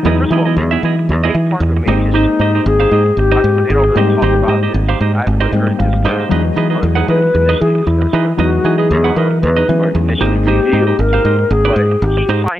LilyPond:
<<
  \new Staff \with { instrumentName = "Alto flute" } { \time 4/4 \key aes \major \tempo 4 = 115 dis'4 r2. | ees'4 aes'4 g'4 aes'8 g'8~ | g'4 r2. | r4. b'4 gis'8 e'4 |
ges'8. gis'8. bes'8 b'4 r4 | g'4 bes'4 aes'4 g'4 | }
  \new Staff \with { instrumentName = "Clean electric guitar" } { \time 4/4 \key aes \major <b e' gis' dis''>16 r16 <b e' gis' dis''>16 <b e' gis' dis''>16 r16 <b e' gis' e''>16 <b e' gis' dis''>16 r8 <b e' gis' dis''>16 r4 <ees' g' c'' ees''>16 r16 | <ees' g' c'' ees''>16 r16 <ees' g' c'' ees''>16 <ees' g' c'' ees''>16 r16 <ees' g' c'' f''>16 <ees' g' c'' ees''>16 r8 <ees' g' c'' ees''>16 r4 <ees' g' c'' ees''>16 r16 | <ees' g' c'' ees''>16 r16 <ees' g' c'' ees''>16 <ees' g' c'' ees''>16 r16 <ees' g' c'' f''>16 <ees' g' c'' ees''>16 r8 <ees' g' c'' ees''>16 r4 <ees' g' c'' ees''>16 <ees' g' c'' ees''>16 | <dis' gis' b' dis''>16 r16 <dis' gis' b' dis''>16 <dis' gis' b' dis''>16 r16 <dis' gis' b' ges''>16 <dis' gis' b' dis''>16 r8 <dis' gis' b' dis''>16 r4 <dis' gis' b' dis''>16 r16 |
<dis' gis' b' dis''>16 r16 <dis' gis' b' dis''>16 <dis' gis' b' dis''>16 r16 <dis' gis' b' ges''>16 <dis' gis' b' dis''>16 r8 <dis' gis' b' dis''>16 r4 <ees' g' c'' ees''>16 r16 | <ees' g' c'' ees''>16 r16 <ees' g' c'' ees''>16 <ees' g' c'' ees''>16 r16 <ees' g' c'' f''>16 <ees' g' c'' ees''>16 r8 <ees' g' c'' ees''>8 r8. <ees' g' c'' ees''>16 r16 | }
  \new Staff \with { instrumentName = "Grand piano" } { \time 4/4 \key aes \major r1 | r1 | r2. f''8 ees''8 | r1 |
r1 | r1 | }
  \new Staff \with { instrumentName = "Grand piano" } { \time 4/4 \key aes \major <ges gis b dis'>2.~ <ges gis b dis'>8 <aes bes c' ees'>8~ | <aes bes c' ees'>2.~ <aes bes c' ees'>8 <g bes c' ees'>8~ | <g bes c' ees'>2~ <g bes c' ees'>8 <g bes c' ees'>4. | <ges gis b d' dis''>1 |
<ges gis b dis'>2~ <ges gis b dis'>8 <ges gis b des'>4 <aes bes c' ees'>8~ | <aes bes c' ees'>2.~ <aes bes c' ees'>8 r8 | }
  \new Staff \with { instrumentName = "Fingered electric bass" } { \clef bass \time 4/4 \key aes \major e,8 e8 e,8 e8 e,8 e8 e,8 aes,,8~ | aes,,8 aes,8 aes,,8 aes,8 aes,,8 aes,8 aes,,8 aes,8 | aes,,8 aes,8 aes,,8 aes,8 aes,,8 aes,8 aes,,8 aes,8 | e,8 e8 e,8 e8 e,8 e8 e,8 e8 |
e,8 e8 e,8 e8 e,8 e8 e,8 aes,,8~ | aes,,8 aes,8 aes,,8 aes,8 aes,,8 aes,8 aes,,8 aes,8 | }
>>